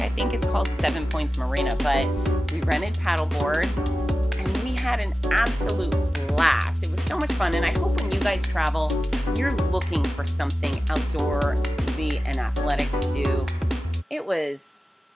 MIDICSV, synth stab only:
0, 0, Header, 1, 2, 480
1, 0, Start_track
1, 0, Key_signature, 2, "minor"
1, 0, Tempo, 458015
1, 445, Time_signature, 4, 2, 24, 8
1, 14708, End_track
2, 0, Start_track
2, 0, Title_t, "Synth stab"
2, 0, Program_c, 0, 62
2, 204, Note_on_c, 0, 62, 82
2, 204, Note_on_c, 0, 67, 76
2, 204, Note_on_c, 0, 71, 93
2, 205, Note_on_c, 0, 66, 78
2, 366, Note_off_c, 0, 62, 0
2, 366, Note_off_c, 0, 66, 0
2, 366, Note_off_c, 0, 67, 0
2, 366, Note_off_c, 0, 71, 0
2, 445, Note_on_c, 0, 62, 75
2, 445, Note_on_c, 0, 66, 69
2, 445, Note_on_c, 0, 69, 69
2, 445, Note_on_c, 0, 73, 87
2, 1622, Note_off_c, 0, 62, 0
2, 1622, Note_off_c, 0, 73, 0
2, 1623, Note_off_c, 0, 66, 0
2, 1623, Note_off_c, 0, 69, 0
2, 1645, Note_on_c, 0, 62, 74
2, 1645, Note_on_c, 0, 66, 70
2, 1645, Note_on_c, 0, 69, 70
2, 1645, Note_on_c, 0, 73, 82
2, 1751, Note_off_c, 0, 62, 0
2, 1751, Note_off_c, 0, 66, 0
2, 1751, Note_off_c, 0, 69, 0
2, 1751, Note_off_c, 0, 73, 0
2, 2031, Note_on_c, 0, 62, 86
2, 2031, Note_on_c, 0, 66, 84
2, 2031, Note_on_c, 0, 71, 99
2, 2032, Note_on_c, 0, 67, 80
2, 2343, Note_off_c, 0, 62, 0
2, 2343, Note_off_c, 0, 66, 0
2, 2343, Note_off_c, 0, 67, 0
2, 2343, Note_off_c, 0, 71, 0
2, 2365, Note_on_c, 0, 62, 96
2, 2365, Note_on_c, 0, 66, 90
2, 2365, Note_on_c, 0, 67, 93
2, 2365, Note_on_c, 0, 73, 105
2, 2471, Note_off_c, 0, 62, 0
2, 2471, Note_off_c, 0, 66, 0
2, 2471, Note_off_c, 0, 67, 0
2, 2471, Note_off_c, 0, 73, 0
2, 3565, Note_on_c, 0, 66, 85
2, 3565, Note_on_c, 0, 67, 77
2, 3566, Note_on_c, 0, 62, 92
2, 3566, Note_on_c, 0, 71, 95
2, 3726, Note_off_c, 0, 62, 0
2, 3726, Note_off_c, 0, 66, 0
2, 3726, Note_off_c, 0, 67, 0
2, 3726, Note_off_c, 0, 71, 0
2, 3950, Note_on_c, 0, 73, 108
2, 3951, Note_on_c, 0, 62, 97
2, 3951, Note_on_c, 0, 66, 95
2, 3951, Note_on_c, 0, 67, 88
2, 4262, Note_off_c, 0, 66, 0
2, 4262, Note_off_c, 0, 67, 0
2, 4262, Note_off_c, 0, 73, 0
2, 4263, Note_off_c, 0, 62, 0
2, 4285, Note_on_c, 0, 62, 78
2, 4285, Note_on_c, 0, 66, 68
2, 4285, Note_on_c, 0, 69, 71
2, 4285, Note_on_c, 0, 73, 88
2, 5462, Note_off_c, 0, 62, 0
2, 5462, Note_off_c, 0, 66, 0
2, 5462, Note_off_c, 0, 69, 0
2, 5463, Note_off_c, 0, 73, 0
2, 5486, Note_on_c, 0, 62, 76
2, 5486, Note_on_c, 0, 66, 69
2, 5486, Note_on_c, 0, 73, 88
2, 5487, Note_on_c, 0, 69, 71
2, 5591, Note_off_c, 0, 73, 0
2, 5592, Note_off_c, 0, 62, 0
2, 5592, Note_off_c, 0, 66, 0
2, 5592, Note_off_c, 0, 69, 0
2, 5871, Note_on_c, 0, 71, 95
2, 5872, Note_on_c, 0, 62, 88
2, 5872, Note_on_c, 0, 66, 78
2, 5872, Note_on_c, 0, 67, 77
2, 6183, Note_off_c, 0, 62, 0
2, 6183, Note_off_c, 0, 66, 0
2, 6183, Note_off_c, 0, 67, 0
2, 6183, Note_off_c, 0, 71, 0
2, 6205, Note_on_c, 0, 73, 116
2, 6206, Note_on_c, 0, 62, 102
2, 6206, Note_on_c, 0, 66, 88
2, 6206, Note_on_c, 0, 67, 90
2, 6311, Note_off_c, 0, 62, 0
2, 6311, Note_off_c, 0, 66, 0
2, 6311, Note_off_c, 0, 67, 0
2, 6311, Note_off_c, 0, 73, 0
2, 7886, Note_on_c, 0, 66, 76
2, 7886, Note_on_c, 0, 67, 75
2, 7886, Note_on_c, 0, 71, 93
2, 7887, Note_on_c, 0, 62, 85
2, 8046, Note_off_c, 0, 71, 0
2, 8047, Note_off_c, 0, 62, 0
2, 8047, Note_off_c, 0, 66, 0
2, 8047, Note_off_c, 0, 67, 0
2, 8125, Note_on_c, 0, 62, 76
2, 8125, Note_on_c, 0, 73, 83
2, 8126, Note_on_c, 0, 66, 70
2, 8126, Note_on_c, 0, 69, 69
2, 9302, Note_off_c, 0, 73, 0
2, 9303, Note_off_c, 0, 62, 0
2, 9303, Note_off_c, 0, 66, 0
2, 9303, Note_off_c, 0, 69, 0
2, 9324, Note_on_c, 0, 66, 69
2, 9325, Note_on_c, 0, 62, 79
2, 9325, Note_on_c, 0, 69, 68
2, 9325, Note_on_c, 0, 73, 84
2, 9431, Note_off_c, 0, 62, 0
2, 9431, Note_off_c, 0, 66, 0
2, 9431, Note_off_c, 0, 69, 0
2, 9431, Note_off_c, 0, 73, 0
2, 9710, Note_on_c, 0, 66, 84
2, 9710, Note_on_c, 0, 67, 82
2, 9710, Note_on_c, 0, 71, 99
2, 9711, Note_on_c, 0, 62, 87
2, 10022, Note_off_c, 0, 62, 0
2, 10022, Note_off_c, 0, 66, 0
2, 10022, Note_off_c, 0, 67, 0
2, 10022, Note_off_c, 0, 71, 0
2, 10044, Note_on_c, 0, 66, 92
2, 10045, Note_on_c, 0, 62, 99
2, 10045, Note_on_c, 0, 67, 89
2, 10045, Note_on_c, 0, 73, 108
2, 10151, Note_off_c, 0, 62, 0
2, 10151, Note_off_c, 0, 66, 0
2, 10151, Note_off_c, 0, 67, 0
2, 10151, Note_off_c, 0, 73, 0
2, 11725, Note_on_c, 0, 66, 76
2, 11725, Note_on_c, 0, 67, 76
2, 11726, Note_on_c, 0, 62, 81
2, 11726, Note_on_c, 0, 71, 93
2, 11886, Note_off_c, 0, 62, 0
2, 11886, Note_off_c, 0, 66, 0
2, 11886, Note_off_c, 0, 67, 0
2, 11886, Note_off_c, 0, 71, 0
2, 11965, Note_on_c, 0, 62, 74
2, 11965, Note_on_c, 0, 69, 70
2, 11965, Note_on_c, 0, 73, 81
2, 11966, Note_on_c, 0, 66, 67
2, 13142, Note_off_c, 0, 62, 0
2, 13142, Note_off_c, 0, 73, 0
2, 13143, Note_off_c, 0, 66, 0
2, 13143, Note_off_c, 0, 69, 0
2, 13165, Note_on_c, 0, 69, 70
2, 13165, Note_on_c, 0, 73, 81
2, 13166, Note_on_c, 0, 62, 78
2, 13166, Note_on_c, 0, 66, 71
2, 13271, Note_off_c, 0, 62, 0
2, 13271, Note_off_c, 0, 66, 0
2, 13271, Note_off_c, 0, 69, 0
2, 13271, Note_off_c, 0, 73, 0
2, 13551, Note_on_c, 0, 62, 88
2, 13551, Note_on_c, 0, 66, 82
2, 13551, Note_on_c, 0, 67, 79
2, 13552, Note_on_c, 0, 71, 96
2, 13863, Note_off_c, 0, 62, 0
2, 13863, Note_off_c, 0, 66, 0
2, 13863, Note_off_c, 0, 67, 0
2, 13863, Note_off_c, 0, 71, 0
2, 13886, Note_on_c, 0, 62, 98
2, 13886, Note_on_c, 0, 66, 90
2, 13886, Note_on_c, 0, 67, 92
2, 13886, Note_on_c, 0, 73, 104
2, 13991, Note_off_c, 0, 62, 0
2, 13991, Note_off_c, 0, 66, 0
2, 13991, Note_off_c, 0, 67, 0
2, 13991, Note_off_c, 0, 73, 0
2, 14708, End_track
0, 0, End_of_file